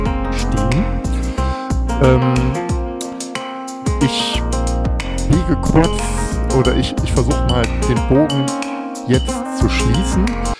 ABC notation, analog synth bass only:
X:1
M:4/4
L:1/8
Q:"Swing 16ths" 1/4=91
K:Fm
V:1 name="Analog synth bass" clef=bass
F,,,3 B,,, C,, B,,, C,, B,,, | z4 z B,,,2 F,,,- | F,,,3 B,,, B,,, B,,,3 | z4 z B,,,2 F,,, |]